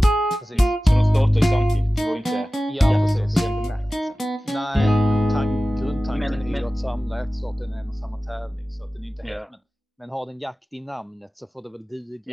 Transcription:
0.02 G#4, kick, closed hi-hat
0.31 snare, closed hi-hat
0.59 F4, kick, closed hi-hat
0.87 G#1 D#4, kick, closed hi-hat
1.15 closed hi-hat
1.42 F4, snare, closed hi-hat
1.70 closed hi-hat
1.97 D#4, closed hi-hat
2.25 B3, snare, closed hi-hat
2.54 C#4, closed hi-hat
2.81 G#1 D#4, kick, closed hi-hat
3.09 closed hi-hat
3.36 F4, snare, closed hi-hat
3.64 closed hi-hat
3.92 D#4, closed hi-hat
4.20 B3, closed hi-hat
4.48 C#4, snare, closed hi-hat
4.75 G#1 G#3
4.80 B3 D#4
4.87 G#4

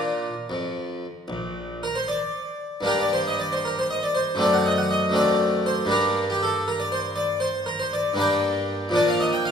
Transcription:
Already playing: A#2 D4 F4 A#4
0.50 F2
1.28 A#1
1.83 A#4
1.95 C5
2.08 D5
2.81 G2 A#3 D4
2.85 G4 A#4
3.01 D5
3.13 C5
3.27 D#5
3.39 D5
3.53 C5
3.65 A#4
3.79 C5
3.90 D#5
4.03 D5
4.15 C5
4.35 F#2 A3 C4 D4
4.41 D5
4.54 F#5
4.66 D#5
4.78 F#5
4.91 D#5
5.10 F#2 A3 C4 D4
5.16 D5
5.66 C5
5.85 G2 G3 A#3
5.89 D4 A#4
6.30 G4
6.43 A4
6.68 A#4
6.80 D5
6.92 C5
7.16 D5
7.40 C5
7.66 A#4
7.79 C5
7.93 D5
8.14 G2 G3 A#3 D4
8.19 G5
8.89 A#2 F3 A#3
8.93 D4 D5
9.08 F5
9.20 D#5
9.33 G5
9.45 F5

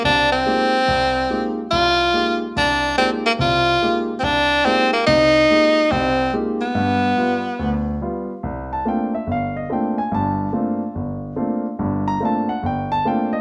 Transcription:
0.04 C2 C3 D4
0.32 C4
0.46 G#3 A#3 D#4 F4 G4
0.88 C2
1.30 G#3 A#3 D#4 F4 G4
1.71 C2 F4
2.14 G#3 A#3 D#4 F4 G4
2.56 C2 D4
2.98 G#3 A#3 C4 D#4 F4 G4
3.26 A#3
3.39 C2 C3 F4
3.82 G#3 A#3 D#4 F4 G4
4.20 C2 C4
4.24 D4
4.65 G#3 A#3 C4 D#4 F4 G4
4.93 A#3
5.06 C2 C3 D#4
5.49 G#3 A#3 D#4 F4 G4
5.91 C2 C3 C4
6.33 G#3 A#3 D#4 F4 G4
6.61 B3
6.75 G2
7.17 G3 B3 F4
7.59 D2
8.02 G3 B3 F4
8.43 C2
8.73 A5
8.85 A3 A#3 C4 D4 F4 G5
9.15 E5
9.27 G1
9.32 F5
9.57 D#5
9.70 A3 A#3 C4 D4 F4 G5
9.98 G#5
10.12 G1 G2 A5
10.53 A3 A#3 C4 D4 F4
10.95 G1
11.36 A3 A#3 C4 D4 F4
11.79 G1 G2
12.08 A#5
12.20 A3 A#3 C4 D4 F4
12.25 A5
12.49 F#5
12.63 G1 G5
12.92 A5
13.05 A3 A#3 C4 D4 F4 G5
13.33 D#5

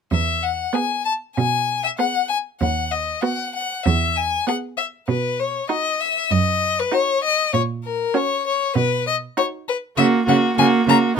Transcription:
0.11 E2 E5
0.43 F#5
0.73 B3 G#4 G#5
1.05 A5
1.37 B2 G#5
1.84 E5
1.98 B3 G#4 F#5
2.29 G#5
2.60 D#2 F#5
2.91 D#5
3.23 B3 F#4 F#5
3.55 F#5
3.85 E2 E5
4.16 G#5
4.47 B3 G#4 F#5
4.77 E5
5.08 B2 B4
5.39 C#5
5.69 D#4 F#4 D#5
6.01 E5
6.31 F#2 D#5
6.79 B4
6.92 D#4 F#4 C#5
7.23 D#5
7.53 A#2 C#5
7.84 A#4
8.14 C#4 F#4 C#5
8.46 C#5
8.75 B2 B4
9.07 D#5
9.37 D#4 F#4 C#5
9.68 B4
9.97 C#3 A#3 F#4 E5
10.26 C#3 A#3 F#4 F#5
10.57 C#3 A#3 F#4 G#5
10.87 C#3 A#3 F#4 A#5

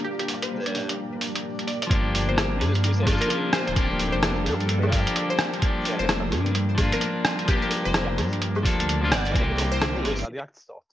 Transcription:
Already playing: F3 G3 A#3 D4 F4 G4 F5
0.04 G4
0.19 G4, closed hi-hat
0.28 open hi-hat
0.42 C5, closed hi-hat
0.66 closed hi-hat
0.75 open hi-hat
0.89 closed hi-hat
1.21 open hi-hat
1.36 closed hi-hat
1.59 closed hi-hat
1.67 D5, open hi-hat
1.82 D5, closed hi-hat
1.87 F3 A#3, kick
1.91 G1 D4 G4, closed hi-hat
2.15 A4, open hi-hat
2.29 C5
2.38 cross-stick, closed hi-hat, low woodblock
2.60 G2, open hi-hat, low woodblock
2.75 closed hi-hat
2.84 closed hi-hat
3.03 F3 A#3
3.07 D4, kick, open hi-hat, low woodblock
3.11 F4
3.21 A#4, closed hi-hat
3.30 closed hi-hat
3.53 C5, cross-stick, open hi-hat
3.67 D1 C5, closed hi-hat
3.73 F3 A#3, kick, closed hi-hat
3.78 D4 G4
3.99 open hi-hat
4.12 F1 C5
4.23 cross-stick, closed hi-hat, low woodblock
4.46 G2, open hi-hat
4.60 closed hi-hat
4.69 closed hi-hat
4.83 low woodblock
4.89 F3 A#3, open hi-hat
4.93 D4, kick
4.97 G4
5.07 closed hi-hat
5.16 closed hi-hat
5.30 C5
5.39 cross-stick, open hi-hat
5.54 closed hi-hat
5.59 F3 A#3, kick, closed hi-hat
5.65 D4 G4
5.85 open hi-hat
5.99 F1 C5
6.09 cross-stick, closed hi-hat, low woodblock
6.32 G2, open hi-hat, low woodblock
6.46 G4, closed hi-hat
6.55 closed hi-hat
6.75 F3 A#3, kick, open hi-hat, low woodblock
6.80 D4 F4
6.92 A#4, closed hi-hat
7.01 closed hi-hat
7.25 cross-stick, open hi-hat
7.39 closed hi-hat
7.45 F3 A#3 G4, kick, closed hi-hat
7.50 D4 G4
7.62 G4
7.71 open hi-hat
7.85 F1 C5
7.94 cross-stick, closed hi-hat, low woodblock
8.18 G2, open hi-hat, low woodblock
8.33 closed hi-hat
8.42 closed hi-hat
8.56 low woodblock
8.63 D2 F3 A#3 D4, kick, open hi-hat
8.67 A4
8.80 closed hi-hat
8.89 closed hi-hat
9.01 F3 A#3 D4 F4
9.11 G1 D5, cross-stick, open hi-hat
9.25 D5, closed hi-hat
9.31 E3 A#3
9.35 C2 C4 E4 E5, kick, closed hi-hat
9.39 G4
9.47 D5
9.58 E5, open hi-hat
9.72 C5
9.82 cross-stick, closed hi-hat, low woodblock
10.04 G1, open hi-hat, low woodblock
10.19 closed hi-hat

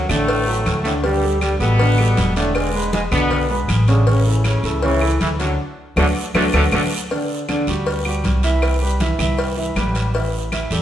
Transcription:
0.09 A1 A2 D3 A3 D4 D5, high conga, low conga, short guiro, claves
0.28 cowbell, high conga, long guiro
0.48 F#3 F#4 A4, high conga
0.66 D2, cowbell, high conga, short guiro, claves
0.84 A2 D3 A3 D4 D5, cowbell, short guiro
1.03 G2 D3 G3 D4 D5, cowbell, high conga, long guiro
1.23 G3 G4 A4, high conga
1.41 G2 G3, cowbell, high conga, short guiro, claves
1.59 A1 B2 G3 B3 G4 A4, short guiro
1.79 D3 D4 D5, cowbell, high conga, long guiro
1.98 G3 G4 A4, high conga, claves
2.17 E1, cowbell, high conga, short guiro
2.36 A2 D3 A3 D4 D5, cowbell, high conga, short guiro
2.55 G#2 G#3, cowbell, long guiro, claves
2.74 G#3 G#4 B4, high conga
2.92 G#2 G#3, cowbell, high conga, short guiro
3.11 B1 B2 D3 B3 D4 D5, high conga, low conga, short guiro, claves
3.30 cowbell, high conga, low conga, long guiro
3.50 G#3 G#4 B4, high conga
3.68 A1, cowbell, high conga, short guiro, claves
3.87 C#3 D3 C#4 D4 C#5, cowbell, short guiro
4.06 C#3 C#4 C#5, cowbell, long guiro
4.26 E3 E4 A4, high conga
4.44 C#3 C#4, cowbell, high conga, short guiro, claves
4.63 C#2 E3 E4 A4, short guiro
4.82 C#3 E3 C#4 E4 C#5, cowbell, high conga, long guiro
5.01 E3 E4 A4, high conga, claves
5.20 D2 E3 E4, cowbell, high conga, short guiro
5.39 F#2 D3 F#3 D4 D5, cowbell, high conga, short guiro
5.96 D2 D3 F#3 A3 D4 F#4, cowbell, high conga, long guiro, claves
6.34 D2 D3 F#3 A3 D4 F#4, cowbell, high conga, long guiro, claves
6.53 D2 D3 F#3 A3 D4 F#4, cowbell, high conga, long guiro, claves
6.72 D2 D3 F#3 A3 D4 F#4, cowbell, high conga, long guiro, claves
7.10 D3 D4 D5, cowbell, high conga, long guiro
7.30 high conga
7.48 D3 D4 D5, cowbell, high conga, short guiro, claves
7.67 D2 G3 F#4 G4, short guiro
7.86 cowbell, high conga, long guiro
8.05 G3 F#4 G4, high conga, claves
8.24 C2, cowbell, high conga, short guiro
8.43 E3 E4 E5, cowbell, short guiro
8.62 cowbell, high conga, long guiro, claves
8.82 G3 G4 B4, high conga
9.00 E3 E4 E5, cowbell, high conga, short guiro
9.19 C2 E3 E4 E5, high conga, low conga, short guiro, claves
9.38 cowbell, high conga, long guiro
9.57 E3 E4 E5, high conga
9.75 A1 G3 G4 B4, cowbell, high conga, short guiro, claves
9.95 cowbell, short guiro
10.14 E3 E4 E5, cowbell, high conga, long guiro
10.33 high conga
10.52 E3 E4 E5, cowbell, high conga, short guiro, claves
10.71 E2 G3 G4 A4, short guiro

